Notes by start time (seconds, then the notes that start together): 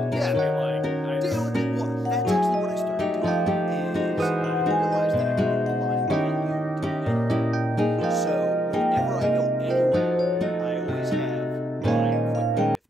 Already playing: B2 E3 G#3 D4 E4 F#4 G#4 C#5 E5 F#5
0.12 C#4 F#4 A#4
0.16 C#5
0.33 D#3 F#3 D#4 A#4 C#5
0.39 F#5
0.83 C#4 F#4 A#4
1.31 A#2
1.54 C#4 F#4 A#4
2.05 F#5
2.25 F#3 A3 E4 F#4 G#4 E5
2.31 G#5
2.54 D#5
2.79 E5
2.99 A3 D#4 G4
3.21 F3 A3 F4 G4 A4 C5
3.25 D#5 F5 G5
3.46 A3 D#4 G4
3.94 G#3 D#4 F#4
4.17 E3 G#3 F#4 G#4 D#6
4.22 F#5
4.44 F#5
4.66 G#3 D#4 F#4
4.71 G#5
4.93 D#5
5.13 B2
5.19 E5
5.37 G#3 D#4 F#4
5.66 F#5
6.08 D#3 C#4 E4 G4 C#5 D#5
6.12 D#5 G5
6.82 C#4 E4 G4
7.06 A#2
7.30 C#4 E4 G4 D#5
7.53 G5
7.77 A#3 D#4 G#4
7.99 F3 G#3 D#4 F4 G#4 A#4
8.03 D#5 F5 G5
8.27 D#5
8.73 A#3 D#4 G#4 G5
8.96 C3 F5
9.21 A#3 D#4 G#4 D#5
9.67 F4 G#4 A#4 C5 D#5 G5
9.90 F3 A3 D#4 F#4 A4 D#5
9.96 F#5
10.19 C#5
10.41 A3 D#4 F#4 D#5
10.88 C3
11.11 A3 D#4 F#4
11.82 A#2 D#3 G#3 C#4 D#4 A#4 C5
11.87 C#5 F5 G#5
12.12 D#5
12.35 F5
12.57 D#3 G#3 C#4 G5